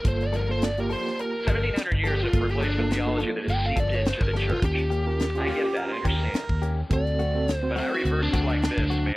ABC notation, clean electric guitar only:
X:1
M:4/4
L:1/8
Q:"Swing 16ths" 1/4=105
K:Gm
V:1 name="Clean electric guitar"
z [F,B,DA] z [F,B,DA] z [F,B,DA] z [F,B,DA] | z [F,B,DA] z [F,B,DA] z [F,B,DA] z [F,B,DA] | z [B,_DG] z [B,DG] z [B,DG] z [B,DG] | z [^F,A,C^F] z [F,A,CF] z [F,A,CF] z [F,A,CF] |]